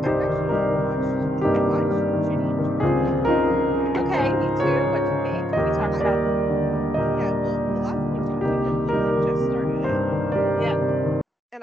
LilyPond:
<<
  \new Staff \with { instrumentName = "Grand piano" } { \time 6/8 \key c \minor \tempo 4. = 43 << { c''8 bes'4 g'4 r8 | aes'8 bes'4 c''8 des''4 | ees''8 d''4 ees''4 r8 | g'8 bes'4 c''8 d''4 | } \\ { <ees' g' bes'>8 <ees' g'>4 <bes ees'>4. | <c' f'>8 <ees' f'>4. <f' aes'>4 | <g' bes'>8 <g' bes'>4 <g' bes'>4. | <bes ees'>8 <ees' g'>4. <g' bes'>4 | } >> }
  \new Staff \with { instrumentName = "Grand piano" } { \clef bass \time 6/8 \key c \minor <c, g, c ees g>16 ees16 g16 ees16 c16 ees16 g,16 ees16 g16 ees16 c16 ees16 | des,16 f16 des16 f16 des16 f16 aes,16 f16 des16 f16 des16 f16 | ees,16 g16 bes16 g16 d16 g16 bes,16 g16 bes16 g16 d16 g16 | c,16 ees16 g16 ees16 c16 ees16 g,16 ees16 g16 ees16 c16 ees16 | }
>>